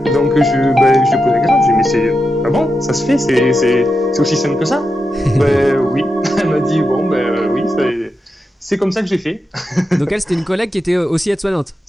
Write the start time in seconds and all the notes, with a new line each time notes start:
Already playing: D3 G#3 F4 A#4
0.07 A#4
0.41 F5
0.77 G5
1.12 F5
1.49 G5
1.85 A#4
3.33 G3 D#4 F4 C#5
3.37 A#4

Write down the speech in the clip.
Donc je, ben, je lui ai posé la question. Je lui ai dit, mais c'est, ah bon, ça se fait, c'est, aussi simple que ça? Ben oui. Elle m'a dit, bon, ben oui, ça- c'est comme ça que j'ai fait. Donc elle, c'était une collègue qui était aussi aide-soignante.